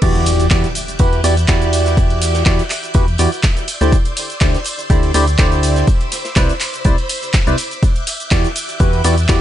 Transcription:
0.02 fm bass E2, synth stab E3 E4 F#4 G4 D5, string machine E5 D6 F#6 G6, kick, closed hi-hat, crash, tambourine, impact, shaker
0.15 closed hi-hat, tambourine
0.26 closed hi-hat, open hi-hat, tambourine, shaker
0.40 closed hi-hat, tambourine, shaker
0.50 fm bass E2, synth stab E3 E4 F#4 G4 D5, kick, snare, clap, closed hi-hat, tambourine, shaker
0.63 snare, closed hi-hat, tambourine, shaker
0.75 closed hi-hat, open hi-hat, tambourine, shaker
0.88 closed hi-hat, tambourine, shaker
0.99 fm bass E2, synth stab E3 E4 F#4 G4 B4, kick, closed hi-hat, tambourine, shaker
1.12 closed hi-hat, tambourine
1.24 fm bass E2, synth stab E3 E4 F#4 G4 D5, closed hi-hat, open hi-hat, tambourine, shaker
1.37 closed hi-hat, tambourine, shaker
1.48 fm bass E2, synth stab E3 E4 F#4 G4 D5, kick, snare, clap, closed hi-hat, tambourine, shaker
1.62 closed hi-hat, tambourine, shaker
1.73 closed hi-hat, open hi-hat, tambourine, shaker
1.86 snare, closed hi-hat, tambourine, shaker
1.97 kick, closed hi-hat, tambourine, shaker
2.10 closed hi-hat, tambourine
2.22 snare, closed hi-hat, open hi-hat, tambourine, shaker
2.34 snare, closed hi-hat, tambourine, shaker
2.46 fm bass E2, synth stab E3 E4 F#4 G4 D5, kick, snare, clap, closed hi-hat, tambourine, shaker
2.59 closed hi-hat, tambourine, shaker
2.70 clap, closed hi-hat, open hi-hat, tambourine, shaker
2.83 closed hi-hat, tambourine, shaker
2.94 fm bass E2, synth stab E3 E4 F#4 G4 B4, kick, closed hi-hat, tambourine, shaker
3.08 closed hi-hat, tambourine
3.18 fm bass E2, synth stab E3 E4 F#4 G4 D5, closed hi-hat, open hi-hat, tambourine, shaker
3.32 closed hi-hat, tambourine, shaker
3.43 kick, snare, clap, closed hi-hat, tambourine, shaker
3.56 closed hi-hat, tambourine, shaker
3.68 string machine D5 C6 E6, closed hi-hat, open hi-hat, tambourine, shaker
3.81 fm bass D2, synth stab D3 E4 G4 C5 D5, closed hi-hat, tambourine, shaker
3.92 kick, closed hi-hat, tambourine, shaker
4.05 closed hi-hat, tambourine
4.17 closed hi-hat, open hi-hat, tambourine, shaker
4.30 closed hi-hat, tambourine, shaker
4.41 fm bass D2, synth stab D3 E4 G4 C5 D5, kick, snare, clap, closed hi-hat, tambourine, shaker
4.54 snare, closed hi-hat, tambourine, shaker
4.64 closed hi-hat, open hi-hat, tambourine, shaker
4.79 closed hi-hat, tambourine, shaker
4.90 fm bass D2, synth stab D3 E4 G4 C5 D5, kick, closed hi-hat, tambourine, shaker
5.03 closed hi-hat, tambourine
5.14 fm bass D2, synth stab D3 E4 G4 C5 D5, closed hi-hat, open hi-hat, tambourine, shaker
5.27 closed hi-hat, tambourine, shaker
5.38 fm bass D2, synth stab D3 E4 G4 C5 D5, kick, snare, clap, closed hi-hat, tambourine, shaker
5.52 closed hi-hat, tambourine, shaker
5.63 closed hi-hat, open hi-hat, tambourine, shaker
5.76 snare, closed hi-hat, tambourine, shaker
5.87 string machine C5 B5 D6, kick, closed hi-hat, tambourine, shaker
6.01 closed hi-hat, tambourine
6.12 snare, closed hi-hat, open hi-hat, tambourine, shaker
6.25 snare, closed hi-hat, tambourine, shaker
6.36 fm bass C2, synth stab C3 E4 B4 C5 D5, kick, snare, clap, closed hi-hat, tambourine, shaker
6.49 closed hi-hat, tambourine, shaker
6.60 clap, closed hi-hat, open hi-hat, tambourine, shaker
6.73 closed hi-hat, tambourine, shaker
6.85 fm bass C2, synth stab C3 E4 B4 C5 D5, kick, closed hi-hat, tambourine, shaker
6.98 closed hi-hat, tambourine
7.09 closed hi-hat, open hi-hat, tambourine, shaker
7.23 closed hi-hat, tambourine, shaker
7.33 kick, snare, clap, closed hi-hat, tambourine, shaker
7.47 fm bass C2, synth stab C3 E4 B4 C5 D5, closed hi-hat, tambourine, shaker
7.58 closed hi-hat, open hi-hat, tambourine, shaker
7.71 closed hi-hat, tambourine, shaker
7.82 string machine E5 F#6 G6, kick, closed hi-hat, tambourine, shaker
7.96 closed hi-hat, tambourine
8.07 closed hi-hat, open hi-hat, tambourine, shaker
8.20 closed hi-hat, tambourine, shaker
8.30 fm bass E2, synth stab E3 E4 F#4 G4 D5, kick, snare, clap, closed hi-hat, tambourine, shaker
8.44 snare, closed hi-hat, tambourine, shaker
8.56 closed hi-hat, open hi-hat, tambourine, shaker
8.69 closed hi-hat, tambourine, shaker
8.79 fm bass E2, synth stab E3 E4 F#4 G4 B4, kick, closed hi-hat, tambourine, shaker
8.93 closed hi-hat, tambourine
9.04 fm bass E2, synth stab E3 E4 F#4 G4 D5, closed hi-hat, open hi-hat, tambourine, shaker
9.18 closed hi-hat, tambourine, shaker
9.29 fm bass E2, synth stab E3 E4 F#4 G4 D5, kick, snare, clap, closed hi-hat, tambourine, shaker

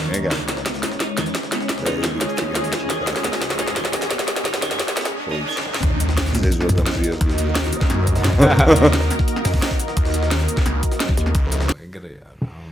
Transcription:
Already playing: detuned saw bass D#2, analog synth pad A#3 D#4 F#4 D#5, ambient pad D#4 A#4 C#5
0.14 closed hi-hat, shaker
0.31 detuned saw bass C#2, clean electric guitar D#3, analog synth pad G#3 C#4 C#5, ambient pad C#4, kick, snare, closed hi-hat, riser
0.39 ambient pad G#4
0.48 snare, closed hi-hat, shaker
0.57 snare
0.66 clean electric guitar B3, kick, snare, closed hi-hat
0.70 ambient pad D#5
0.74 snare
0.83 snare, closed hi-hat, shaker
0.92 snare
1.00 clean electric guitar D#4, kick, snare, closed hi-hat
1.17 detuned saw bass E2, clean electric guitar D#3, snare, closed hi-hat, shaker
1.26 snare, shaker
1.35 kick, snare, closed hi-hat
1.43 snare
1.52 clean electric guitar B3, snare, closed hi-hat, shaker
1.61 snare
1.69 detuned saw bass C#2, kick, snare, closed hi-hat
1.78 snare
1.86 clean electric guitar D#4, snare, closed hi-hat, shaker
2.04 clean electric guitar D#3, kick, snare, closed hi-hat
2.21 snare, closed hi-hat, shaker
2.29 closed hi-hat
2.38 detuned saw bass E2, clean electric guitar B3, kick, snare, closed hi-hat
2.55 snare, closed hi-hat, shaker
2.64 snare, shaker
2.73 clean electric guitar D#4, kick, snare, closed hi-hat
2.90 clean electric guitar D#3, snare, closed hi-hat, shaker
3.07 detuned saw bass C#2, kick, snare, closed hi-hat
3.16 snare
3.24 clean electric guitar B3, snare, closed hi-hat, shaker
3.33 snare
3.42 kick, snare, closed hi-hat
3.50 snare
3.59 clean electric guitar D#4, snare, closed hi-hat, shaker
3.67 snare
3.76 clean electric guitar D#3, kick, snare, closed hi-hat
3.85 snare
3.93 detuned saw bass E2, snare, closed hi-hat, shaker
4.02 snare, shaker
4.11 clean electric guitar B3, kick, snare, closed hi-hat
4.19 snare
4.28 snare, closed hi-hat, shaker
4.36 snare
4.45 detuned saw bass C#2, clean electric guitar D#4, kick, snare, closed hi-hat
4.54 snare, closed hi-hat
4.62 clean electric guitar D#3, snare, closed hi-hat, shaker
4.71 snare, closed hi-hat
4.79 kick, snare, closed hi-hat
4.88 snare, shaker
4.97 detuned saw bass C#2, clean electric guitar B3, snare, closed hi-hat, shaker
5.01 snare, closed hi-hat
5.05 snare, closed hi-hat
5.31 clean electric guitar D#4
5.48 clean electric guitar D#3
5.57 snare
5.66 mid tom
5.74 snare
5.83 detuned saw bass D#2, analog synth pad A#3 D#4 F#4 D#5, kick, closed hi-hat, impact
6.00 ambient pad A#4, closed hi-hat, shaker
6.09 snare
6.17 snare, closed hi-hat
6.26 snare, shaker
6.35 snare, closed hi-hat, shaker
6.43 kick, snare
6.52 closed hi-hat
6.61 snare
6.69 wobble bass F#2, closed hi-hat, shaker
6.78 kick, snare, shaker
6.86 snare, closed hi-hat
6.95 kick, snare
7.04 closed hi-hat, shaker
7.12 snare
7.21 detuned saw bass D#2, kick, closed hi-hat
7.30 snare
7.38 closed hi-hat, shaker
7.55 snare, closed hi-hat
7.64 shaker
7.73 closed hi-hat, shaker
7.81 kick, snare, closed hi-hat
7.90 detuned saw bass F#2, snare, closed hi-hat
8.07 kick, closed hi-hat, shaker
8.16 snare, shaker
8.24 snare, closed hi-hat
8.33 kick
8.42 closed hi-hat, shaker
8.50 snare
8.59 detuned saw bass D#2, kick, closed hi-hat
8.76 closed hi-hat, shaker
8.85 snare
8.93 snare, closed hi-hat
9.02 snare, shaker
9.11 snare, closed hi-hat, shaker
9.19 kick, snare
9.28 closed hi-hat
9.36 snare
9.45 wobble bass F#2, snare, closed hi-hat, shaker
9.54 kick, snare, shaker
9.62 snare, closed hi-hat
9.71 kick, snare
9.80 closed hi-hat, shaker
9.88 snare
9.97 detuned saw bass D#2, kick, closed hi-hat
10.05 snare
10.14 closed hi-hat, shaker
10.23 snare
10.31 snare, closed hi-hat
10.40 snare, shaker
10.48 closed hi-hat, shaker
10.57 kick, snare
10.66 detuned saw bass C#2, snare, closed hi-hat
10.83 kick, closed hi-hat, shaker
10.92 snare, shaker
11.00 snare, closed hi-hat
11.09 kick
11.17 wobble bass D#2, closed hi-hat, shaker
11.26 snare
11.35 detuned saw bass C#2, analog synth pad C#4 E4 G#4 E5, kick, closed hi-hat
11.52 closed hi-hat, shaker
11.61 snare
11.69 snare, closed hi-hat

